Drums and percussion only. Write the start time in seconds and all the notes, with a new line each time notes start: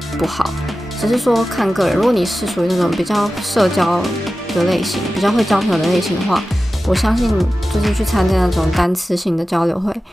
0.01 open hi-hat
0.13 closed hi-hat
0.24 kick, snare, closed hi-hat
0.35 closed hi-hat
0.46 open hi-hat
0.57 closed hi-hat
0.69 kick, snare, closed hi-hat
0.80 closed hi-hat
0.91 open hi-hat
1.02 closed hi-hat
1.13 kick, snare, closed hi-hat
1.25 closed hi-hat
1.36 open hi-hat
1.47 closed hi-hat
1.58 kick, snare, closed hi-hat
1.69 closed hi-hat
1.81 open hi-hat
1.92 closed hi-hat
2.03 kick, snare, closed hi-hat
2.14 closed hi-hat
2.25 open hi-hat
2.36 closed hi-hat
2.48 kick, snare, closed hi-hat
2.59 closed hi-hat
2.70 open hi-hat
2.81 closed hi-hat
2.92 kick, snare, closed hi-hat
3.04 closed hi-hat
3.15 snare, open hi-hat
3.26 closed hi-hat
3.37 kick, snare, closed hi-hat
3.48 closed hi-hat
3.60 snare, open hi-hat
3.71 closed hi-hat
3.82 kick, snare, closed hi-hat
3.93 closed hi-hat
4.04 snare, open hi-hat
4.16 closed hi-hat
4.27 kick, snare, closed hi-hat
4.38 closed hi-hat
4.49 snare, open hi-hat
4.60 closed hi-hat
4.72 kick, snare, closed hi-hat
4.83 snare, closed hi-hat
4.94 snare, open hi-hat
5.05 snare, closed hi-hat
5.16 kick, snare, closed hi-hat
5.28 snare, closed hi-hat
5.39 snare, open hi-hat
5.50 snare, closed hi-hat
5.61 kick, snare, closed hi-hat
5.72 snare, closed hi-hat
5.84 snare, open hi-hat
5.95 snare, closed hi-hat
6.06 snare
6.21 snare
6.36 snare
6.51 kick, closed hi-hat, crash
6.62 closed hi-hat
6.73 open hi-hat
6.84 closed hi-hat
6.96 kick, clap, closed hi-hat
7.07 closed hi-hat
7.18 open hi-hat
7.29 closed hi-hat
7.40 kick, closed hi-hat
7.51 closed hi-hat
7.63 open hi-hat
7.74 closed hi-hat
7.85 kick, clap, closed hi-hat
7.96 closed hi-hat
8.07 open hi-hat
8.19 closed hi-hat
8.30 kick, closed hi-hat
8.41 closed hi-hat
8.52 open hi-hat
8.63 closed hi-hat
8.75 kick, clap, closed hi-hat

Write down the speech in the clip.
不好，只是说看个人。如果你是属于那种比较社交的类型，比较会交朋友的类型的话，我相信就是去参加那种单次性的交流会，